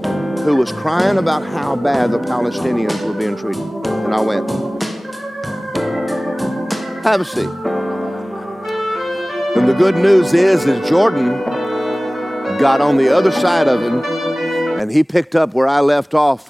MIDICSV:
0, 0, Header, 1, 6, 480
1, 0, Start_track
1, 0, Tempo, 634921
1, 29, Time_signature, 6, 3, 24, 8
1, 11187, End_track
2, 0, Start_track
2, 0, Title_t, "Saxophone section"
2, 0, Program_c, 0, 65
2, 6540, Note_on_c, 0, 69, 82
2, 6750, Note_off_c, 0, 69, 0
2, 6771, Note_on_c, 0, 72, 78
2, 7001, Note_off_c, 0, 72, 0
2, 7022, Note_on_c, 0, 74, 85
2, 7246, Note_off_c, 0, 74, 0
2, 7251, Note_on_c, 0, 62, 65
2, 7252, Note_on_c, 0, 66, 65
2, 7265, Note_on_c, 0, 71, 88
2, 7727, Note_off_c, 0, 71, 0
2, 7747, Note_on_c, 0, 71, 89
2, 7930, Note_off_c, 0, 62, 0
2, 7931, Note_off_c, 0, 66, 0
2, 7953, Note_off_c, 0, 71, 0
2, 7977, Note_on_c, 0, 66, 63
2, 7980, Note_on_c, 0, 62, 65
2, 7987, Note_on_c, 0, 69, 83
2, 8449, Note_off_c, 0, 69, 0
2, 8461, Note_on_c, 0, 71, 89
2, 8653, Note_off_c, 0, 66, 0
2, 8654, Note_off_c, 0, 62, 0
2, 8685, Note_off_c, 0, 71, 0
2, 8689, Note_on_c, 0, 66, 73
2, 8696, Note_on_c, 0, 63, 78
2, 8700, Note_on_c, 0, 69, 90
2, 9165, Note_off_c, 0, 69, 0
2, 9174, Note_on_c, 0, 69, 86
2, 9369, Note_off_c, 0, 66, 0
2, 9373, Note_off_c, 0, 63, 0
2, 9386, Note_off_c, 0, 69, 0
2, 9412, Note_on_c, 0, 73, 99
2, 9677, Note_off_c, 0, 73, 0
2, 9888, Note_on_c, 0, 68, 80
2, 9890, Note_on_c, 0, 71, 74
2, 9892, Note_on_c, 0, 74, 104
2, 10568, Note_off_c, 0, 68, 0
2, 10569, Note_off_c, 0, 71, 0
2, 10570, Note_off_c, 0, 74, 0
2, 10613, Note_on_c, 0, 74, 106
2, 10825, Note_off_c, 0, 74, 0
2, 10859, Note_on_c, 0, 71, 97
2, 11068, Note_off_c, 0, 71, 0
2, 11093, Note_on_c, 0, 69, 83
2, 11187, Note_off_c, 0, 69, 0
2, 11187, End_track
3, 0, Start_track
3, 0, Title_t, "Tonewheel organ"
3, 0, Program_c, 1, 16
3, 13, Note_on_c, 1, 52, 49
3, 21, Note_on_c, 1, 55, 44
3, 32, Note_on_c, 1, 60, 58
3, 274, Note_on_c, 1, 72, 92
3, 340, Note_off_c, 1, 52, 0
3, 344, Note_off_c, 1, 55, 0
3, 350, Note_off_c, 1, 60, 0
3, 395, Note_off_c, 1, 72, 0
3, 399, Note_on_c, 1, 74, 89
3, 451, Note_off_c, 1, 74, 0
3, 506, Note_on_c, 1, 72, 76
3, 720, Note_on_c, 1, 53, 50
3, 726, Note_on_c, 1, 57, 40
3, 731, Note_on_c, 1, 59, 48
3, 740, Note_on_c, 1, 71, 78
3, 755, Note_off_c, 1, 72, 0
3, 987, Note_on_c, 1, 69, 73
3, 992, Note_off_c, 1, 71, 0
3, 1100, Note_off_c, 1, 69, 0
3, 1105, Note_on_c, 1, 67, 74
3, 1225, Note_on_c, 1, 69, 80
3, 1231, Note_off_c, 1, 67, 0
3, 1425, Note_off_c, 1, 53, 0
3, 1428, Note_off_c, 1, 57, 0
3, 1430, Note_off_c, 1, 59, 0
3, 1446, Note_on_c, 1, 52, 51
3, 1454, Note_on_c, 1, 55, 46
3, 1467, Note_on_c, 1, 62, 58
3, 1467, Note_on_c, 1, 71, 90
3, 1475, Note_off_c, 1, 69, 0
3, 1716, Note_off_c, 1, 71, 0
3, 1716, Note_on_c, 1, 72, 90
3, 1825, Note_off_c, 1, 72, 0
3, 1830, Note_on_c, 1, 71, 85
3, 1939, Note_on_c, 1, 67, 74
3, 1942, Note_off_c, 1, 71, 0
3, 2156, Note_off_c, 1, 52, 0
3, 2161, Note_off_c, 1, 62, 0
3, 2165, Note_on_c, 1, 52, 39
3, 2170, Note_on_c, 1, 62, 43
3, 2174, Note_on_c, 1, 71, 70
3, 2192, Note_off_c, 1, 67, 0
3, 2393, Note_off_c, 1, 52, 0
3, 2395, Note_off_c, 1, 62, 0
3, 2420, Note_on_c, 1, 69, 75
3, 2430, Note_off_c, 1, 71, 0
3, 2545, Note_on_c, 1, 67, 74
3, 2549, Note_off_c, 1, 69, 0
3, 2669, Note_on_c, 1, 64, 69
3, 2672, Note_off_c, 1, 67, 0
3, 2873, Note_off_c, 1, 55, 0
3, 2917, Note_off_c, 1, 64, 0
3, 2919, Note_on_c, 1, 55, 52
3, 2923, Note_on_c, 1, 61, 51
3, 2923, Note_on_c, 1, 65, 59
3, 2928, Note_on_c, 1, 67, 81
3, 3369, Note_off_c, 1, 67, 0
3, 3605, Note_off_c, 1, 55, 0
3, 3607, Note_off_c, 1, 61, 0
3, 3607, Note_off_c, 1, 65, 0
3, 3816, Note_on_c, 1, 72, 72
3, 3870, Note_off_c, 1, 72, 0
3, 3877, Note_on_c, 1, 73, 83
3, 4110, Note_on_c, 1, 72, 92
3, 4121, Note_off_c, 1, 73, 0
3, 4341, Note_on_c, 1, 53, 58
3, 4346, Note_on_c, 1, 76, 110
3, 4348, Note_on_c, 1, 60, 50
3, 4348, Note_on_c, 1, 62, 63
3, 4358, Note_off_c, 1, 72, 0
3, 4593, Note_on_c, 1, 74, 91
3, 4596, Note_off_c, 1, 76, 0
3, 4782, Note_on_c, 1, 71, 68
3, 4785, Note_off_c, 1, 74, 0
3, 4832, Note_on_c, 1, 72, 89
3, 4833, Note_off_c, 1, 71, 0
3, 5035, Note_off_c, 1, 53, 0
3, 5039, Note_off_c, 1, 60, 0
3, 5039, Note_off_c, 1, 62, 0
3, 5061, Note_on_c, 1, 53, 39
3, 5067, Note_on_c, 1, 76, 49
3, 5068, Note_off_c, 1, 72, 0
3, 5069, Note_on_c, 1, 60, 42
3, 5077, Note_on_c, 1, 72, 87
3, 5281, Note_off_c, 1, 53, 0
3, 5285, Note_off_c, 1, 76, 0
3, 5286, Note_off_c, 1, 60, 0
3, 5297, Note_off_c, 1, 72, 0
3, 5336, Note_on_c, 1, 74, 91
3, 5446, Note_off_c, 1, 74, 0
3, 5458, Note_on_c, 1, 72, 86
3, 5557, Note_off_c, 1, 72, 0
3, 5576, Note_on_c, 1, 69, 85
3, 5798, Note_on_c, 1, 57, 63
3, 5800, Note_on_c, 1, 60, 51
3, 5810, Note_off_c, 1, 69, 0
3, 5814, Note_on_c, 1, 67, 95
3, 5816, Note_on_c, 1, 65, 62
3, 6049, Note_off_c, 1, 65, 0
3, 6049, Note_off_c, 1, 67, 0
3, 6058, Note_on_c, 1, 65, 89
3, 6113, Note_off_c, 1, 57, 0
3, 6115, Note_off_c, 1, 60, 0
3, 6160, Note_off_c, 1, 65, 0
3, 6279, Note_on_c, 1, 67, 77
3, 6522, Note_off_c, 1, 67, 0
3, 6528, Note_on_c, 1, 69, 73
3, 6743, Note_off_c, 1, 69, 0
3, 6769, Note_on_c, 1, 65, 72
3, 7209, Note_off_c, 1, 65, 0
3, 7215, Note_on_c, 1, 62, 63
3, 7219, Note_on_c, 1, 66, 58
3, 7222, Note_on_c, 1, 71, 74
3, 7226, Note_on_c, 1, 55, 67
3, 7229, Note_on_c, 1, 59, 61
3, 8633, Note_off_c, 1, 62, 0
3, 8635, Note_off_c, 1, 66, 0
3, 8637, Note_off_c, 1, 71, 0
3, 8639, Note_off_c, 1, 55, 0
3, 8640, Note_off_c, 1, 59, 0
3, 8677, Note_on_c, 1, 71, 69
3, 8678, Note_on_c, 1, 66, 61
3, 8681, Note_on_c, 1, 63, 65
3, 8682, Note_on_c, 1, 59, 64
3, 8684, Note_on_c, 1, 57, 66
3, 10084, Note_off_c, 1, 66, 0
3, 10084, Note_off_c, 1, 71, 0
3, 10086, Note_off_c, 1, 59, 0
3, 10086, Note_off_c, 1, 63, 0
3, 10088, Note_off_c, 1, 57, 0
3, 10114, Note_on_c, 1, 52, 71
3, 10118, Note_on_c, 1, 64, 65
3, 10122, Note_on_c, 1, 62, 66
3, 10123, Note_on_c, 1, 70, 65
3, 10124, Note_on_c, 1, 59, 68
3, 10165, Note_off_c, 1, 70, 0
3, 10172, Note_on_c, 1, 71, 78
3, 11187, Note_off_c, 1, 52, 0
3, 11187, Note_off_c, 1, 59, 0
3, 11187, Note_off_c, 1, 62, 0
3, 11187, Note_off_c, 1, 64, 0
3, 11187, Note_off_c, 1, 71, 0
3, 11187, End_track
4, 0, Start_track
4, 0, Title_t, "Grand piano"
4, 0, Program_c, 2, 0
4, 0, Control_c, 2, 64, 127
4, 27, Note_on_c, 2, 63, 59
4, 33, Note_on_c, 2, 67, 66
4, 34, Note_on_c, 2, 43, 71
4, 36, Note_on_c, 2, 72, 77
4, 40, Control_c, 2, 64, 0
4, 76, Note_on_c, 2, 64, 68
4, 77, Note_off_c, 2, 63, 0
4, 190, Control_c, 2, 64, 127
4, 722, Note_off_c, 2, 43, 0
4, 744, Note_on_c, 2, 59, 62
4, 745, Note_on_c, 2, 55, 60
4, 748, Note_on_c, 2, 43, 64
4, 749, Note_on_c, 2, 62, 58
4, 750, Note_on_c, 2, 65, 57
4, 752, Note_off_c, 2, 67, 0
4, 753, Note_off_c, 2, 72, 0
4, 756, Note_on_c, 2, 70, 52
4, 760, Control_c, 2, 64, 0
4, 773, Note_off_c, 2, 64, 0
4, 798, Note_on_c, 2, 71, 73
4, 802, Note_off_c, 2, 70, 0
4, 894, Control_c, 2, 64, 127
4, 1439, Note_off_c, 2, 43, 0
4, 1448, Note_off_c, 2, 55, 0
4, 1453, Note_off_c, 2, 59, 0
4, 1460, Note_on_c, 2, 55, 59
4, 1463, Note_off_c, 2, 71, 0
4, 1465, Note_on_c, 2, 59, 58
4, 1467, Note_on_c, 2, 48, 61
4, 1469, Note_on_c, 2, 60, 59
4, 1470, Note_off_c, 2, 62, 0
4, 1470, Note_off_c, 2, 65, 0
4, 1474, Note_on_c, 2, 71, 68
4, 1475, Note_on_c, 2, 64, 54
4, 1480, Control_c, 2, 64, 0
4, 1632, Control_c, 2, 64, 127
4, 2159, Note_off_c, 2, 48, 0
4, 2876, Note_off_c, 2, 55, 0
4, 2879, Note_off_c, 2, 59, 0
4, 2881, Note_off_c, 2, 60, 0
4, 2884, Note_off_c, 2, 64, 0
4, 2884, Note_off_c, 2, 71, 0
4, 2894, Note_on_c, 2, 57, 63
4, 2900, Note_on_c, 2, 61, 57
4, 2905, Note_on_c, 2, 65, 55
4, 2907, Note_on_c, 2, 45, 61
4, 2909, Note_on_c, 2, 67, 54
4, 2915, Note_on_c, 2, 72, 72
4, 2920, Control_c, 2, 64, 0
4, 3033, Control_c, 2, 64, 127
4, 3599, Note_off_c, 2, 45, 0
4, 4313, Note_off_c, 2, 57, 0
4, 4317, Note_off_c, 2, 61, 0
4, 4319, Note_off_c, 2, 65, 0
4, 4321, Note_off_c, 2, 67, 0
4, 4324, Note_off_c, 2, 72, 0
4, 4345, Note_on_c, 2, 57, 68
4, 4347, Note_on_c, 2, 62, 58
4, 4354, Note_on_c, 2, 45, 68
4, 4355, Note_on_c, 2, 64, 66
4, 4358, Note_on_c, 2, 65, 63
4, 4362, Control_c, 2, 64, 0
4, 4363, Note_on_c, 2, 72, 75
4, 4481, Control_c, 2, 64, 127
4, 5042, Note_off_c, 2, 45, 0
4, 5759, Note_off_c, 2, 57, 0
4, 5760, Note_off_c, 2, 62, 0
4, 5764, Note_off_c, 2, 64, 0
4, 5766, Note_off_c, 2, 65, 0
4, 5768, Note_off_c, 2, 72, 0
4, 5777, Note_on_c, 2, 57, 68
4, 5782, Note_on_c, 2, 62, 63
4, 5784, Note_on_c, 2, 65, 66
4, 5786, Note_on_c, 2, 43, 71
4, 5791, Note_on_c, 2, 67, 62
4, 5796, Note_on_c, 2, 72, 73
4, 5799, Control_c, 2, 64, 0
4, 5930, Control_c, 2, 64, 127
4, 6478, Note_off_c, 2, 43, 0
4, 7194, Note_off_c, 2, 57, 0
4, 7197, Note_off_c, 2, 62, 0
4, 7198, Note_off_c, 2, 65, 0
4, 7202, Note_off_c, 2, 67, 0
4, 7204, Note_off_c, 2, 72, 0
4, 7218, Note_on_c, 2, 55, 60
4, 7223, Note_on_c, 2, 59, 64
4, 7224, Note_on_c, 2, 43, 70
4, 7228, Note_on_c, 2, 62, 59
4, 7232, Note_on_c, 2, 66, 58
4, 7237, Note_on_c, 2, 69, 64
4, 7240, Control_c, 2, 64, 0
4, 7283, Note_off_c, 2, 69, 0
4, 7283, Note_on_c, 2, 71, 77
4, 7369, Control_c, 2, 64, 127
4, 7917, Note_off_c, 2, 43, 0
4, 8635, Note_off_c, 2, 55, 0
4, 8637, Note_off_c, 2, 59, 0
4, 8640, Note_off_c, 2, 62, 0
4, 8642, Note_off_c, 2, 66, 0
4, 8658, Note_on_c, 2, 57, 70
4, 8666, Note_on_c, 2, 59, 59
4, 8666, Note_on_c, 2, 63, 64
4, 8668, Note_off_c, 2, 71, 0
4, 8669, Note_on_c, 2, 47, 67
4, 8673, Note_on_c, 2, 66, 58
4, 8676, Note_on_c, 2, 70, 61
4, 8680, Control_c, 2, 64, 0
4, 8722, Note_off_c, 2, 70, 0
4, 8726, Note_on_c, 2, 71, 77
4, 8800, Control_c, 2, 64, 127
4, 9359, Note_off_c, 2, 47, 0
4, 10074, Note_off_c, 2, 57, 0
4, 10078, Note_off_c, 2, 59, 0
4, 10079, Note_off_c, 2, 63, 0
4, 10082, Note_off_c, 2, 66, 0
4, 10092, Note_on_c, 2, 59, 76
4, 10097, Note_on_c, 2, 62, 66
4, 10100, Note_on_c, 2, 52, 64
4, 10103, Note_on_c, 2, 64, 66
4, 10104, Note_on_c, 2, 80, 62
4, 10109, Note_off_c, 2, 71, 0
4, 10109, Note_on_c, 2, 74, 82
4, 10118, Control_c, 2, 64, 0
4, 10264, Control_c, 2, 64, 127
4, 10794, Note_off_c, 2, 52, 0
4, 11187, Note_off_c, 2, 59, 0
4, 11187, Note_off_c, 2, 62, 0
4, 11187, Note_off_c, 2, 64, 0
4, 11187, Note_off_c, 2, 74, 0
4, 11187, Note_off_c, 2, 80, 0
4, 11187, End_track
5, 0, Start_track
5, 0, Title_t, "Double bass"
5, 0, Program_c, 3, 43
5, 32, Note_on_c, 3, 31, 81
5, 93, Note_off_c, 3, 31, 0
5, 515, Note_on_c, 3, 33, 75
5, 575, Note_off_c, 3, 33, 0
5, 756, Note_on_c, 3, 31, 94
5, 816, Note_off_c, 3, 31, 0
5, 1229, Note_on_c, 3, 35, 60
5, 1290, Note_off_c, 3, 35, 0
5, 1473, Note_on_c, 3, 36, 85
5, 1533, Note_off_c, 3, 36, 0
5, 1952, Note_on_c, 3, 40, 82
5, 2013, Note_off_c, 3, 40, 0
5, 2668, Note_on_c, 3, 32, 72
5, 2728, Note_off_c, 3, 32, 0
5, 2908, Note_on_c, 3, 33, 93
5, 2969, Note_off_c, 3, 33, 0
5, 3389, Note_on_c, 3, 36, 93
5, 3449, Note_off_c, 3, 36, 0
5, 4113, Note_on_c, 3, 32, 72
5, 4173, Note_off_c, 3, 32, 0
5, 4350, Note_on_c, 3, 33, 96
5, 4410, Note_off_c, 3, 33, 0
5, 4832, Note_on_c, 3, 36, 87
5, 4893, Note_off_c, 3, 36, 0
5, 5550, Note_on_c, 3, 30, 75
5, 5610, Note_off_c, 3, 30, 0
5, 11187, End_track
6, 0, Start_track
6, 0, Title_t, "Drums"
6, 31, Note_on_c, 9, 36, 108
6, 32, Note_on_c, 9, 42, 72
6, 107, Note_off_c, 9, 36, 0
6, 107, Note_off_c, 9, 42, 0
6, 279, Note_on_c, 9, 42, 43
6, 355, Note_off_c, 9, 42, 0
6, 506, Note_on_c, 9, 42, 47
6, 582, Note_off_c, 9, 42, 0
6, 753, Note_on_c, 9, 42, 74
6, 755, Note_on_c, 9, 38, 96
6, 828, Note_off_c, 9, 42, 0
6, 831, Note_off_c, 9, 38, 0
6, 994, Note_on_c, 9, 42, 47
6, 1070, Note_off_c, 9, 42, 0
6, 1230, Note_on_c, 9, 36, 77
6, 1235, Note_on_c, 9, 42, 46
6, 1305, Note_off_c, 9, 36, 0
6, 1310, Note_off_c, 9, 42, 0
6, 1470, Note_on_c, 9, 36, 103
6, 1475, Note_on_c, 9, 42, 68
6, 1545, Note_off_c, 9, 36, 0
6, 1551, Note_off_c, 9, 42, 0
6, 1716, Note_on_c, 9, 42, 46
6, 1791, Note_off_c, 9, 42, 0
6, 1949, Note_on_c, 9, 42, 53
6, 2024, Note_off_c, 9, 42, 0
6, 2192, Note_on_c, 9, 39, 95
6, 2192, Note_on_c, 9, 42, 78
6, 2194, Note_on_c, 9, 38, 98
6, 2267, Note_off_c, 9, 42, 0
6, 2268, Note_off_c, 9, 39, 0
6, 2270, Note_off_c, 9, 38, 0
6, 2425, Note_on_c, 9, 42, 50
6, 2500, Note_off_c, 9, 42, 0
6, 2671, Note_on_c, 9, 42, 49
6, 2747, Note_off_c, 9, 42, 0
6, 2908, Note_on_c, 9, 36, 119
6, 2908, Note_on_c, 9, 42, 72
6, 2984, Note_off_c, 9, 36, 0
6, 2984, Note_off_c, 9, 42, 0
6, 3157, Note_on_c, 9, 42, 43
6, 3232, Note_off_c, 9, 42, 0
6, 3391, Note_on_c, 9, 42, 54
6, 3467, Note_off_c, 9, 42, 0
6, 3638, Note_on_c, 9, 42, 78
6, 3639, Note_on_c, 9, 39, 91
6, 3641, Note_on_c, 9, 38, 95
6, 3714, Note_off_c, 9, 42, 0
6, 3715, Note_off_c, 9, 39, 0
6, 3716, Note_off_c, 9, 38, 0
6, 3876, Note_on_c, 9, 42, 47
6, 3952, Note_off_c, 9, 42, 0
6, 4110, Note_on_c, 9, 36, 84
6, 4116, Note_on_c, 9, 42, 55
6, 4186, Note_off_c, 9, 36, 0
6, 4192, Note_off_c, 9, 42, 0
6, 4350, Note_on_c, 9, 42, 81
6, 4351, Note_on_c, 9, 36, 110
6, 4425, Note_off_c, 9, 42, 0
6, 4427, Note_off_c, 9, 36, 0
6, 4597, Note_on_c, 9, 42, 45
6, 4673, Note_off_c, 9, 42, 0
6, 4831, Note_on_c, 9, 42, 55
6, 4906, Note_off_c, 9, 42, 0
6, 5075, Note_on_c, 9, 39, 95
6, 5076, Note_on_c, 9, 42, 84
6, 5079, Note_on_c, 9, 38, 92
6, 5151, Note_off_c, 9, 39, 0
6, 5152, Note_off_c, 9, 42, 0
6, 5154, Note_off_c, 9, 38, 0
6, 5319, Note_on_c, 9, 42, 49
6, 5395, Note_off_c, 9, 42, 0
6, 5561, Note_on_c, 9, 42, 52
6, 5637, Note_off_c, 9, 42, 0
6, 11187, End_track
0, 0, End_of_file